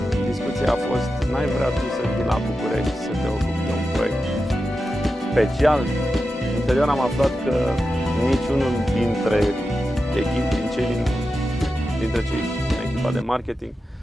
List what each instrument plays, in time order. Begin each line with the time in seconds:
Already playing: french horn section C3 G3 E4 B4, tine electric piano E3 B3 D4 G4 A4 B4
0.00 fingered electric bass F#1, muted clean electric guitar stroke
0.11 fingered electric bass G1, french horn section D3 F#3 F#4, tine electric piano F#3 A3 B3, clean electric guitar G3 D4 F#4 B4, string section D4 B4 F#5, kick, closed hi-hat, muted conga
0.39 clean electric guitar G3 D4 F#4 B4, tine electric piano D5, open hi-hat
0.55 fingered electric bass G1, clean electric guitar G3 D4 F#4 D5, tine electric piano B4
0.67 tine electric piano B4, muted clean electric guitar stroke, kick, snare, closed hi-hat, high conga
0.82 clean electric guitar G3 D4 F#4 B4, tine electric piano D5
0.94 fingered electric bass B1, clean electric guitar G3 D4 F#4 D5, tine electric piano B4, open hi-hat, low conga
1.21 fingered electric bass C2, french horn section C3 E4, tine electric piano E3 B3 D4, string section C4 B4 E5, muted clean electric guitar stroke, kick, closed hi-hat, muted conga
1.37 clean electric guitar G3 C4 E4 B4, tine electric piano C5
1.48 fingered electric bass B1, clean electric guitar G3 C4 E4 B4, tine electric piano D5, open hi-hat, muted conga, low conga
1.64 muted clean electric guitar stroke
1.75 tine electric piano C5, kick, snare, high conga
1.90 tine electric piano D5 E5, muted clean electric guitar stroke
2.03 fingered electric bass A#1, clean electric guitar G3 C4 E4 C5, tine electric piano E5, mid tom
2.17 muted clean electric guitar stroke, floor tom, high conga
2.29 fingered electric bass B1, french horn section D3 A3 F#4, tine electric piano F#3 A3 D4, clean electric guitar A3 D4 F#4 B4, string section B3 A4, kick, crash, muted conga, shaker
2.34 string section D5
2.46 shaker
2.57 clean electric guitar A3 D4 F#4 B4, tine electric piano F#5, open hi-hat
2.73 fingered electric bass B1, clean electric guitar A3 D4 F#4 D5, shaker
2.85 muted clean electric guitar stroke, kick, snare, closed hi-hat, high conga, shaker
3.01 clean electric guitar A3 D4 F#4 B4, shaker
3.12 fingered electric bass C2, french horn section C3 G3 E4, tine electric piano E3 B3 D4 G5, clean electric guitar G3 C4 E4 C5, string section C4 B4 E5, open hi-hat, low conga
3.29 muted clean electric guitar stroke, shaker
3.39 fingered electric bass E2, muted clean electric guitar stroke, kick, closed hi-hat, muted conga, shaker
3.55 clean electric guitar G3 C4 E4 B4, shaker
3.67 fingered electric bass E2, clean electric guitar G3 C4 E4 B4, open hi-hat, muted conga, low conga, shaker
3.83 muted clean electric guitar stroke, shaker
3.94 tine electric piano C5, kick, snare, closed hi-hat, high conga, shaker
4.10 fingered electric bass C2, tine electric piano D5, muted clean electric guitar stroke, shaker
4.23 fingered electric bass F1, clean electric guitar G3 C4 E4 C5, open hi-hat
4.36 fingered electric bass F#1, tine electric piano E5, muted clean electric guitar stroke, high conga, shaker
4.49 fingered electric bass G1, french horn section D3 D4, clean electric guitar G3 D4 F#4 B4, tine electric piano A3 B3 F#4 F#5, string section B3 G4 D5, kick, closed hi-hat, muted conga, shaker
4.65 shaker
4.72 tine electric piano F#5
4.77 clean electric guitar G3 D4 F#4 B4, tine electric piano G5, open hi-hat
4.92 fingered electric bass G1, clean electric guitar G3 D4 F#4 D5, shaker
5.04 muted clean electric guitar stroke, kick, snare, closed hi-hat, high conga, shaker
5.20 clean electric guitar G3 D4 F#4 B4, shaker
5.32 fingered electric bass B1, clean electric guitar G3 D4 F#4 D5, tine electric piano E5, open hi-hat, low conga
5.47 muted clean electric guitar stroke, snare, shaker
5.59 fingered electric bass C2, french horn section C3 G3 E4 B4, tine electric piano E3 B3 D4, string section C4 B4 E5, muted clean electric guitar stroke, kick, closed hi-hat, muted conga, shaker
5.74 clean electric guitar G3 C4 E4 B4, shaker
5.86 fingered electric bass B1, clean electric guitar G3 C4 E4 B4, tine electric piano C5, open hi-hat, muted conga, low conga, shaker
6.02 tine electric piano B4, muted clean electric guitar stroke, shaker
6.13 kick, snare, closed hi-hat, high conga, shaker
6.29 muted clean electric guitar stroke, shaker
6.40 fingered electric bass A#1, clean electric guitar G3 C4 E4 C5, open hi-hat
6.57 muted clean electric guitar stroke, high conga, shaker
6.68 fingered electric bass B1, french horn section D3 A3 F#4 B4, tine electric piano F#3 A3 D4, clean electric guitar A3 D4 F#4 B4, string section B3 A4 D5, kick, closed hi-hat, shaker
6.84 shaker
6.96 clean electric guitar A3 D4 F#4 B4, open hi-hat
7.11 fingered electric bass B1, clean electric guitar A3 D4 F#4 D5, shaker
7.23 tine electric piano D5, muted clean electric guitar stroke, kick, snare, closed hi-hat, high conga, shaker
7.38 clean electric guitar A3 D4 F#4 B4, tine electric piano E5, shaker
7.51 fingered electric bass C2, french horn section C3 E3 E4, clean electric guitar B3 E4 G4 D5, string section C4 B4 E5, open hi-hat, low conga
7.66 tine electric piano G5, muted clean electric guitar stroke, shaker
7.77 fingered electric bass E2, tine electric piano E3 B3 D4 A5, muted clean electric guitar stroke, kick, closed hi-hat, muted conga, shaker
7.93 clean electric guitar B3 E4 G4 B4, shaker
8.05 fingered electric bass E2, clean electric guitar B3 E4 G4 B4, tine electric piano B5, open hi-hat, muted conga, low conga, shaker
8.21 muted clean electric guitar stroke, shaker
8.32 kick, snare, closed hi-hat, high conga, shaker
8.47 fingered electric bass C2, muted clean electric guitar stroke, shaker
8.59 fingered electric bass F1, clean electric guitar B3 E4 G4 D5, tine electric piano G5, open hi-hat
8.75 fingered electric bass F#1, muted clean electric guitar stroke, high conga, shaker
8.86 fingered electric bass G1, french horn section D3 F#4, tine electric piano F#3 A3 B3, clean electric guitar G3 D4 F#4 B4, string section D4 B4 F#5, kick, closed hi-hat, muted conga, shaker
9.02 shaker
9.14 clean electric guitar G3 D4 F#4 B4, tine electric piano F#5, open hi-hat
9.30 fingered electric bass G1, clean electric guitar G3 D4 F#4 D5, tine electric piano D5, shaker
9.41 muted clean electric guitar stroke, kick, snare, closed hi-hat, high conga, shaker
9.57 clean electric guitar G3 D4 F#4 B4, shaker
9.69 fingered electric bass B1, clean electric guitar G3 D4 F#4 D5, open hi-hat, low conga
9.85 muted clean electric guitar stroke, snare, shaker
9.95 fingered electric bass C2, tine electric piano E3 B3 D4 D5, french horn section E4 B4, string section E5, muted clean electric guitar stroke, kick, closed hi-hat, muted conga, shaker
9.99 french horn section C3, string section C4 B4
10.12 clean electric guitar B3 E4 G4 B4, tine electric piano E5, shaker
10.24 fingered electric bass B1, clean electric guitar B3 E4 G4 B4, tine electric piano G5, open hi-hat, muted conga, low conga, shaker
10.40 tine electric piano E5, muted clean electric guitar stroke, shaker
10.51 kick, snare, closed hi-hat, high conga, shaker
10.66 tine electric piano B4, muted clean electric guitar stroke, shaker
10.79 fingered electric bass A#1, clean electric guitar B3 E4 G4 D5, open hi-hat
10.94 muted clean electric guitar stroke, high conga, shaker
11.06 fingered electric bass B1, french horn section D3 A3 B3 F#4, clean electric guitar A3 D4 F#4 B4, string section F#4 F#5, kick, crash, muted conga, shaker
11.21 shaker
11.33 fingered electric bass B1, clean electric guitar A3 D4 F#4 B4, open hi-hat, shaker
11.49 clean electric guitar A3 D4 F#4 D5, shaker
11.60 fingered electric bass D2, muted clean electric guitar stroke, kick, snare, closed hi-hat, high conga, shaker
11.75 clean electric guitar A3 D4 F#4 B4, shaker
11.88 fingered electric bass C2, french horn section C3 G3 B3 E4, clean electric guitar B3 E4 G4 D5, string section E4 E5, open hi-hat, low conga, shaker
12.04 muted clean electric guitar stroke, shaker
12.15 muted clean electric guitar stroke, kick, closed hi-hat, muted conga, shaker
12.31 clean electric guitar B3 E4 G4 B4, shaker
12.43 clean electric guitar B3 E4 G4 B4, open hi-hat, muted conga, low conga, shaker
12.58 fingered electric bass C2, muted clean electric guitar stroke, shaker
12.70 kick, snare, closed hi-hat, high conga, shaker
12.85 fingered electric bass C2, muted clean electric guitar stroke, high conga, shaker
12.97 fingered electric bass C3, clean electric guitar B3 E4 G4 D5, open hi-hat, shaker
13.12 muted clean electric guitar stroke, high conga, shaker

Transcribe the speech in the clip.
discuția a fost, n-ai vrea tu să vii la București să te ocupi de un proiect special? Ulterior am aflat că niciunul dintre echi- din cei din, dintre cei din echipa de marketing